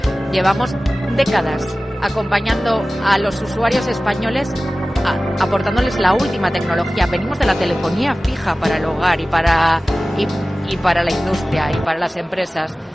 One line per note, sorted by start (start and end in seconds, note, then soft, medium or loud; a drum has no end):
0.00 0.82 C#2 loud
0.00 1.20 A3 medium
0.00 0.47 C5 loud
0.00 closed hi-hat medium
0.00 tambourine soft
0.04 1.24 B2 medium
0.04 1.24 C#3 medium
0.04 1.24 G3 medium
0.04 1.24 C#4 medium
0.04 1.20 E4 medium
0.04 1.21 G4 medium
0.04 1.21 C#5 medium
0.04 kick medium
0.45 closed hi-hat soft
0.45 tambourine soft
0.49 0.66 C#5 medium
0.86 1.24 B1 medium
0.86 1.05 E5 medium
0.86 kick loud
0.86 closed hi-hat soft
1.08 1.26 C#5 medium
1.26 2.05 B1 medium
1.26 1.64 G3 medium
1.26 2.43 A3 medium
1.26 1.64 B3 soft
1.26 1.64 C#4 medium
1.26 2.43 E4 medium
1.26 2.44 G4 medium
1.26 3.29 A4 medium
1.26 1.35 A4 medium
1.26 snare medium
1.26 closed hi-hat medium
1.26 tambourine loud
1.35 2.47 B4 medium
1.68 closed hi-hat medium
2.08 2.47 C#2 medium
2.08 closed hi-hat medium
2.08 tambourine soft
2.49 3.28 D2 medium
2.49 3.69 D3 medium
2.49 4.92 F#3 medium
2.49 3.66 C4 medium
2.49 4.92 C4 medium
2.49 3.66 D#4 medium
2.49 4.93 D#4 medium
2.49 3.67 F#4 medium
2.49 3.67 D5 loud
2.49 kick medium
2.49 closed hi-hat medium
2.49 tambourine soft
2.89 closed hi-hat soft
2.89 tambourine soft
3.32 3.70 C2 medium
3.32 closed hi-hat soft
3.72 4.51 C2 medium
3.72 4.89 C4 medium
3.72 4.89 D#4 medium
3.72 4.90 F#4 medium
3.72 4.90 C5 medium
3.72 snare medium
3.72 closed hi-hat medium
3.72 tambourine loud
4.14 closed hi-hat medium
4.55 4.93 F#1 medium
4.55 4.98 F#4 medium
4.55 closed hi-hat medium
4.55 tambourine medium
4.94 5.74 G1 loud
4.94 6.16 G2 medium
4.94 6.14 A3 medium
4.94 6.12 C4 medium
4.94 6.16 C4 medium
4.94 6.12 F4 medium
4.94 6.16 F4 medium
4.94 6.13 G4 medium
4.94 5.39 G4 medium
4.94 6.13 D5 medium
4.94 kick loud
4.94 closed hi-hat medium
4.94 tambourine soft
5.37 5.59 A4 medium
5.37 closed hi-hat soft
5.37 tambourine medium
5.60 5.80 C5 medium
5.78 6.16 F1 loud
5.78 6.64 D5 loud
5.78 kick loud
5.78 closed hi-hat medium
6.19 6.97 G1 loud
6.19 7.39 G3 medium
6.19 7.38 A3 medium
6.19 7.35 A3 medium
6.19 7.38 B3 medium
6.19 7.38 F4 medium
6.19 7.36 F4 medium
6.19 7.36 G4 medium
6.19 7.37 B4 medium
6.19 snare medium
6.19 closed hi-hat medium
6.19 tambourine medium
6.61 6.82 E5 loud
6.61 closed hi-hat medium
6.84 7.21 F5 medium
7.01 7.39 F#1 medium
7.01 kick medium
7.01 closed hi-hat medium
7.01 tambourine soft
7.42 8.21 G1 loud
7.42 8.62 G2 medium
7.42 7.99 F3 medium
7.42 8.58 A3 medium
7.42 7.99 A3 medium
7.42 7.99 B3 medium
7.42 8.59 D4 medium
7.42 8.59 F4 medium
7.42 8.60 G4 medium
7.42 8.60 B4 loud
7.42 kick loud
7.42 crash medium
7.42 tambourine soft
7.83 ride soft
7.83 tambourine medium
8.24 8.62 F1 loud
8.24 kick loud
8.24 ride medium
8.64 9.44 F1 medium
8.64 9.03 F3 medium
8.64 9.81 A3 medium
8.64 9.02 A3 medium
8.64 9.03 B3 medium
8.64 9.81 D4 medium
8.64 9.82 F4 medium
8.64 9.82 G4 medium
8.64 9.82 A4 medium
8.64 snare loud
8.64 ride medium
8.64 tambourine medium
9.06 ride soft
9.46 9.85 F#1 medium
9.46 kick medium
9.46 ride medium
9.46 tambourine soft
9.88 10.66 G1 loud
9.88 11.08 G2 medium
9.88 10.43 F3 medium
9.88 11.04 A3 loud
9.88 10.44 A3 medium
9.88 10.44 B3 medium
9.88 11.04 D4 medium
9.88 11.05 F4 medium
9.88 11.05 G4 medium
9.88 9.96 G#4 medium
9.88 kick loud
9.88 ride medium
9.88 tambourine soft
9.97 11.09 A4 loud
10.29 ride soft
10.29 tambourine medium
10.70 11.08 F1 medium
10.70 ride medium
11.10 11.85 F1 medium
11.10 11.85 A3 medium
11.10 11.85 D4 medium
11.10 11.53 F4 medium
11.10 11.53 G4 medium
11.10 11.53 A4 medium
11.10 snare soft
11.10 tambourine loud
11.33 snare medium
11.52 11.85 F3 medium
11.52 11.85 A3 medium
11.52 11.85 B3 medium
11.52 high tom medium
11.73 11.85 E4 medium
11.73 11.85 A4 medium
11.73 mid tom medium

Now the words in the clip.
Llevamos décadas acompañando a los usuarios españoles aportándoles la última tecnología. Venimos de la telefonía fija para el hogar y para y, y para la industria y para las empresas.